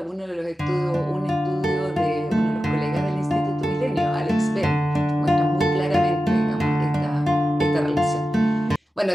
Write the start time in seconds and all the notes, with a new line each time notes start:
0.59 D3
0.94 D4
1.29 F4
1.64 A4
1.96 F4
2.31 A3
2.64 D3
2.96 D4
3.31 F4
3.63 A4
3.97 F4
4.29 A3
4.63 D3
4.95 D4
5.27 F4
5.61 A4
5.94 F4
6.27 A3
6.60 D3
6.94 D4
7.26 F4
7.60 A4
7.97 F4
8.34 A3
8.70 D3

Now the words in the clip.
uno de los estudios, un estudio de uno de los colegas del Instituto Milenio, Alex Ben, muestra muy claramente, digamos, esta, esta relación. Bueno,